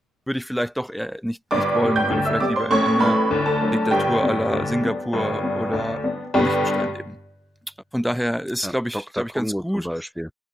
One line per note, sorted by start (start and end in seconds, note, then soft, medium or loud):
1.51 1.77 G1 medium
1.51 1.77 G2 medium
1.51 1.94 D5 medium
1.51 1.96 D6 medium
1.82 1.98 G3 soft
1.82 1.98 B3 soft
1.82 1.99 G4 soft
1.96 2.24 G5 medium
1.96 2.26 G6 medium
2.10 2.36 D2 medium
2.10 2.36 D3 medium
2.25 2.40 E5 medium
2.25 2.41 E6 medium
2.40 2.57 G3 soft
2.40 2.58 B3 soft
2.40 2.58 G4 soft
2.40 2.55 D5 medium
2.40 2.56 D6 medium
2.56 2.71 C5 medium
2.56 2.71 C6 medium
2.71 2.97 A1 medium
2.71 2.97 A2 medium
2.71 2.85 C#5 medium
2.71 2.84 C#6 loud
2.86 3.01 C#5 medium
2.86 3.01 C#6 medium
3.00 3.18 G3 soft
3.00 3.18 A3 soft
3.00 3.18 E4 soft
3.00 3.43 B4 medium
3.00 3.46 B5 medium
3.31 3.57 D2 medium
3.31 3.57 D3 medium
3.46 3.89 A4 medium
3.46 3.91 A5 medium
3.62 3.78 F#3 soft
3.62 3.78 A3 soft
3.62 3.78 D4 soft
3.91 4.17 G1 medium
3.91 4.17 G2 medium
3.91 5.70 G4 medium
3.91 5.73 G5 medium
4.22 4.39 G3 soft
4.22 4.39 B3 soft
4.22 4.39 D4 soft
4.52 4.78 D2 medium
4.52 4.78 D3 medium
4.83 4.99 G3 soft
4.83 5.00 B3 soft
4.83 5.00 D4 soft
5.13 5.39 G1 medium
5.13 5.39 G2 medium
5.43 5.60 G3 soft
5.43 5.60 B3 soft
5.43 5.60 D4 soft
5.73 5.99 D2 medium
5.73 5.99 D3 medium
6.04 6.20 G3 soft
6.04 6.21 B3 soft
6.04 6.21 D4 soft
6.34 6.68 G2 loud
6.34 6.68 D3 medium
6.34 6.68 B3 medium
6.34 6.68 D4 medium
6.34 6.68 G4 medium
6.34 6.68 B4 medium